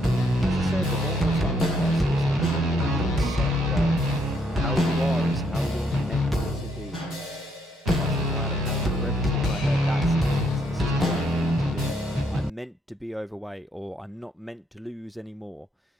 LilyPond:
<<
  \new Staff \with { instrumentName = "Distorted electric guitar" } { \clef bass \time 4/4 \key cis \minor \tempo 4 = 77 b,8 fis,8 cis,8 e,16 b,8 e,16 cis,8 e,8 cis16 b,16 | r16 cis,8 e,16 cis,16 cis,8 cis16 e,8. cis,16 cis,8 cis,16 cis,16~ | cis,16 r4. r16 cis,4~ cis,16 b,8 cis,16 | r16 cis,8 e,16 cis,16 cis,8 cis16 e,8. cis,16 cis,8 cis,16 cis,16 | }
  \new Staff \with { instrumentName = "Distorted electric guitar" } { \clef bass \time 4/4 \key cis \minor b,8 fis,8 cis,8 e,16 b,8 e,16 cis,8 e,8 cis16 b,16 | r16 cis,8 e,16 cis,16 cis,8 cis16 e,8. cis,16 cis,8 cis,16 cis,16~ | cis,16 r4. r16 cis,4~ cis,16 b,8 cis,16 | r16 cis,8 e,16 cis,16 cis,8 cis16 e,8. cis,16 cis,8 cis,16 cis,16 | }
  \new Staff \with { instrumentName = "Fingered electric bass" } { \clef bass \time 4/4 \key cis \minor b,,8 fis,,8 cis,,8 e,,16 b,,8 e,,16 cis,,8 e,,8 cis,16 b,,16 | r16 cis,,8 e,,16 cis,,16 cis,,8 cis,16 e,,8. cis,,16 cis,,8 cis,,16 cis,,16~ | cis,,16 r4. r16 cis,,4~ cis,,16 b,,8 cis,,16 | r16 cis,,8 e,,16 cis,,16 cis,,8 cis,16 e,,8. cis,,16 cis,,8 cis,,16 cis,,16 | }
  \new DrumStaff \with { instrumentName = "Drums" } \drummode { \time 4/4 <hho bd>8 bd16 sn16 hho8 bd16 bd16 <hho sn>8 bd8 sn8 toml16 tomfh16 | <cymc bd>16 bd8 bd16 hho8. bd16 <hho sn>4 hho4 | <hho bd>8. sn16 hho4 <hho bd sn>4 hho16 bd8 bd16 | <cymc bd>8. bd16 <hho bd>8. bd16 <hho sn>4 hho4 | }
>>